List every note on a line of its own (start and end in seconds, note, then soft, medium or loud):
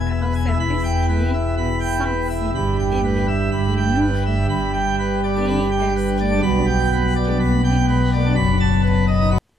0.00 0.54 E1 medium
0.00 0.54 E2 medium
0.09 0.20 E5 medium
0.22 0.33 B4 medium
0.35 0.46 G#5 medium
0.47 0.58 E5 medium
0.59 2.50 E1 medium
0.59 2.50 E2 medium
0.59 0.81 B5 loud
0.84 1.06 G5 medium
1.09 1.30 B4 medium
1.34 1.55 E5 medium
1.57 1.68 B2 medium
1.57 1.79 B5 medium
1.81 2.02 G5 medium
2.05 2.27 B4 medium
2.29 2.50 E5 medium
2.54 3.50 G1 medium
2.54 3.49 G2 medium
2.54 2.76 B5 loud
2.79 3.01 G5 medium
3.04 3.26 B4 medium
3.28 3.50 E5 medium
3.51 4.46 G1 medium
3.51 4.46 G2 medium
3.51 3.74 B5 medium
3.77 3.99 G5 medium
4.02 4.23 B4 medium
4.26 4.46 E5 medium
4.49 6.40 G1 loud
4.49 6.40 G2 medium
4.49 4.71 B5 loud
4.74 4.96 G5 medium
4.99 5.20 B4 medium
5.23 5.45 D5 medium
5.35 5.46 D4 medium
5.48 5.58 D3 medium
5.48 5.69 B5 medium
5.71 5.93 G5 medium
5.96 6.17 B4 medium
6.20 6.41 D5 medium
6.31 6.41 D4 medium
6.42 7.38 B1 loud
6.42 7.38 B2 loud
6.42 6.65 B5 loud
6.67 6.89 G5 medium
6.93 7.14 B4 medium
7.16 7.37 D5 medium
7.28 7.39 D4 medium
7.40 8.33 B1 medium
7.40 8.33 B2 medium
7.40 7.61 B5 medium
7.64 7.86 G5 medium
7.89 8.10 B4 medium
8.13 8.33 D5 medium
8.25 8.35 D4 medium
8.35 9.38 F#1 loud
8.35 9.38 F#2 loud
8.35 8.57 B5 loud
8.60 8.82 A5 medium
8.83 9.05 B4 medium
9.08 9.29 D#5 medium
9.20 9.31 D#4 medium
9.31 9.38 F#3 medium
9.31 9.38 B5 medium